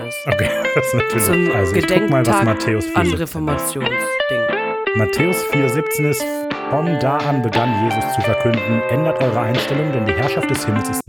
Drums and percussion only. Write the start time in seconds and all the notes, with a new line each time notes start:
6.51 kick, closed hi-hat
7.19 closed hi-hat
7.53 snare, closed hi-hat
8.20 closed hi-hat
8.54 kick, closed hi-hat
9.21 kick, closed hi-hat
9.54 snare, closed hi-hat
10.22 closed hi-hat
10.55 kick, closed hi-hat